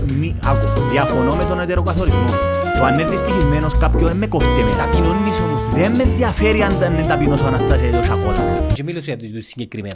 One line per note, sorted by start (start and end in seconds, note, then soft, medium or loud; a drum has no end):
0.09 0.42 F#1 medium
0.09 ride medium
0.30 kick medium
0.43 0.75 G#1 medium
0.43 0.78 C#4 medium
0.43 0.80 C#5 medium
0.43 hi-hat pedal medium
0.43 ride medium
0.54 snare soft
0.63 snare soft
0.63 ride soft
0.76 1.08 B1 medium
0.76 0.94 D#3 medium
0.76 0.94 G#3 medium
0.76 0.98 B3 medium
0.76 0.95 C#4 medium
0.76 0.95 F#4 medium
0.76 0.95 B4 medium
0.76 1.01 B4 medium
0.76 hi-hat pedal medium
0.76 ride medium
0.87 snare soft
0.97 1.11 D#4 medium
0.97 1.14 D#5 medium
0.97 snare soft
0.97 ride soft
1.09 1.42 C#2 medium
1.09 1.59 F#3 medium
1.09 1.29 A#3 medium
1.09 1.58 B3 medium
1.09 1.59 F4 medium
1.09 1.59 A#4 soft
1.09 1.31 A#4 medium
1.09 1.59 D#5 medium
1.09 ride medium
1.29 1.61 G#3 medium
1.29 1.62 G#4 medium
1.29 snare soft
1.41 1.75 D#2 medium
1.41 hi-hat pedal medium
1.41 ride medium
1.76 2.07 F2 medium
1.85 snare medium
1.96 snare medium
2.07 2.40 F#2 medium
2.07 2.27 C#3 medium
2.07 2.27 F#3 soft
2.07 2.27 B3 soft
2.07 2.29 B3 medium
2.07 2.27 F4 soft
2.07 2.27 A#4 medium
2.07 kick medium
2.07 crash medium
2.13 2.30 B4 medium
2.28 snare medium
2.28 ride medium
2.32 2.61 C#4 medium
2.32 2.61 C#5 loud
2.42 2.74 F2 medium
2.42 hi-hat pedal soft
2.53 snare soft
2.61 2.97 F4 medium
2.61 3.00 F5 loud
2.61 snare soft
2.61 ride soft
2.74 3.07 D#2 medium
2.74 2.93 C#3 medium
2.74 2.93 F#3 medium
2.74 2.94 B3 medium
2.74 2.94 F4 medium
2.74 2.94 A#4 medium
2.74 hi-hat pedal soft
2.74 ride medium
2.95 3.09 D#4 medium
2.95 3.12 D#5 medium
2.95 ride soft
3.07 3.40 C#2 medium
3.07 3.26 C#3 medium
3.07 3.26 F#3 medium
3.07 3.26 B3 soft
3.07 3.26 C#4 medium
3.07 3.27 F4 soft
3.07 3.27 A#4 medium
3.07 3.29 C#5 medium
3.07 ride medium
3.26 3.90 B3 medium
3.26 3.91 B4 medium
3.26 snare medium
3.41 3.73 B1 medium
3.41 hi-hat pedal medium
3.41 ride medium
3.62 ride soft
3.74 4.06 A#1 medium
3.74 ride medium
3.94 4.06 D#3 medium
3.94 4.06 G#3 medium
3.94 4.06 C#4 medium
3.94 4.06 F#4 medium
3.94 4.06 B4 medium
4.06 4.39 G#1 medium
4.06 ride medium
4.40 4.72 B1 medium
4.40 4.90 D#3 medium
4.40 4.90 G#3 soft
4.40 4.75 B3 loud
4.40 4.90 C#4 medium
4.40 4.90 F#4 medium
4.40 4.90 B4 medium
4.40 4.77 B4 loud
4.40 hi-hat pedal medium
4.40 ride medium
4.60 ride soft
4.72 5.05 C#2 medium
4.72 4.96 A#3 medium
4.72 4.97 A#4 medium
4.72 hi-hat pedal medium
4.72 ride medium
4.93 5.05 F#3 medium
4.93 5.93 A3 medium
4.93 5.05 C4 medium
4.93 5.05 D#4 medium
4.93 5.05 F4 medium
4.93 5.94 A4 medium
4.93 5.05 C5 medium
4.93 kick medium
4.93 ride medium
5.06 5.38 F2 medium
5.26 snare medium
5.37 5.70 A2 medium
5.37 hi-hat pedal medium
5.37 ride medium
5.58 kick soft
5.58 ride soft
5.70 6.04 F#2 medium
5.70 5.90 F#3 medium
5.70 5.91 C4 medium
5.70 5.91 D#4 medium
5.70 5.91 F4 medium
5.70 5.91 A4 medium
5.70 hi-hat pedal medium
5.82 snare medium
5.94 snare medium
6.04 6.37 F2 medium
6.04 6.23 D3 soft
6.04 6.23 G3 soft
6.04 6.23 C4 soft
6.04 6.23 F4 soft
6.04 6.24 A4 medium
6.04 kick medium
6.04 crash medium
6.25 kick soft
6.36 6.69 D2 medium
6.36 6.58 D#4 medium
6.36 hi-hat pedal medium
6.36 ride medium
6.57 7.02 C3 medium
6.57 7.02 F3 medium
6.57 7.02 A#3 medium
6.57 6.74 C#4 medium
6.57 7.02 D#4 medium
6.57 7.02 G4 medium
6.57 ride soft
6.70 7.03 C2 medium
6.70 6.94 D4 medium
6.70 snare soft
6.70 hi-hat pedal soft
6.70 ride medium
6.91 7.08 D#4 medium
6.91 kick soft
7.04 7.15 A#1 medium
7.04 7.26 F4 medium
7.04 ride medium
7.15 7.25 A1 medium
7.25 7.35 F1 medium
7.25 7.56 D3 medium
7.25 7.56 G3 medium
7.25 7.57 C4 medium
7.25 7.57 F4 medium
7.25 7.41 A4 medium
7.25 7.57 A4 medium
7.25 kick medium
7.36 7.69 A1 medium
7.36 7.58 A#4 medium
7.36 ride medium
7.58 7.70 D3 medium
7.58 7.70 G3 medium
7.58 7.70 C4 medium
7.58 7.70 F4 medium
7.58 7.74 G4 medium
7.58 7.70 A4 medium
7.70 8.02 D2 medium
7.70 7.92 A4 medium
7.70 hi-hat pedal medium
7.70 ride medium
7.93 8.07 F4 medium
8.03 8.36 F2 medium
8.03 8.26 G4 medium
8.03 snare soft
8.03 ride medium
8.24 8.40 F#4 medium
8.24 kick medium
8.35 8.48 G2 medium
8.35 8.55 C3 medium
8.35 8.56 F3 medium
8.35 8.56 A#3 medium
8.35 8.56 D#4 medium
8.35 8.61 F4 medium
8.35 8.56 G4 medium
8.35 hi-hat pedal medium
8.35 ride medium
8.48 8.59 F2 medium
8.57 8.69 D2 medium
8.57 8.74 D#4 medium
8.57 ride soft
8.70 8.76 A2 medium
8.70 8.76 D4 medium
8.70 hi-hat pedal medium
8.70 ride medium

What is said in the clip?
μη- άκου, διαφωνώ με τον ετεροκαθορισμό. Το αν είναι δυστυχισμένος κάποιον δεν με κόφτει εμένα. Ταπεινώνεις όμως. Δεν με ενδιαφέρει αν είναι ταπεινός ο Αναστασιάδης ο Σακόλας ρε φίλε. Και μίλω για τους συγκεκριμένα.